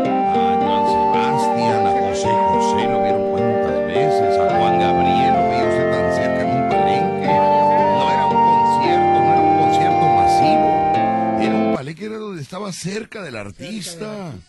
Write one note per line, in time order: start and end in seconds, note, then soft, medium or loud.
0.00 0.18 A3 soft
0.00 0.19 C4 soft
0.00 0.19 D#4 soft
0.00 0.13 F5 medium
0.05 2.23 G3 medium
0.11 0.68 G5 medium
0.34 1.12 A#3 soft
0.61 1.40 D4 soft
0.66 1.35 A5 medium
0.87 1.68 G4 soft
1.14 2.52 A#3 soft
1.33 1.44 A#5 medium
1.42 1.95 D4 soft
1.42 1.53 A5 medium
1.52 1.63 G5 medium
1.61 1.73 A5 medium
1.69 3.08 G4 soft
1.69 2.27 G5 medium
1.96 2.79 D4 soft
2.24 4.49 G3 medium
2.24 2.84 A#5 medium
2.53 3.36 A#3 soft
2.80 3.66 D4 soft
2.80 3.14 G5 medium
3.09 3.94 G4 soft
3.37 4.62 A#3 soft
3.37 3.53 D5 medium
3.51 3.70 D5 medium
3.51 3.56 D#5 soft
3.68 4.21 D4 soft
3.68 3.78 C5 soft
3.76 3.97 D5 medium
3.95 4.49 G4 soft
3.95 4.54 F5 medium
4.22 4.62 D4 soft
4.49 6.69 F2 medium
4.49 6.69 C3 medium
4.49 6.70 F3 soft
4.49 6.69 A3 medium
4.49 5.61 F4 soft
4.49 5.36 G5 medium
5.07 6.16 A3 soft
5.34 5.65 F5 medium
5.62 6.82 F4 soft
5.62 6.45 D#5 medium
6.17 6.82 A3 soft
6.44 6.74 F5 medium
6.71 8.82 G2 medium
6.71 8.82 D3 soft
6.71 9.94 G3 medium
6.71 8.82 A#3 medium
6.71 7.29 G5 medium
7.24 8.94 D4 medium
7.24 7.85 A5 medium
7.78 8.84 G4 soft
7.83 8.33 A#5 medium
8.30 10.97 A#3 soft
8.30 8.89 A#5 medium
8.83 10.93 G2 medium
8.83 10.92 G2 medium
8.83 10.92 D#3 medium
8.83 10.92 F4 medium
8.83 9.90 F4 soft
8.88 11.73 G5 medium
9.37 10.41 D#4 soft
9.91 11.76 F4 soft
10.42 11.04 D#4 medium
10.94 11.76 A2 medium
10.94 11.76 F3 medium
10.94 11.76 C4 medium
11.44 11.76 A3 medium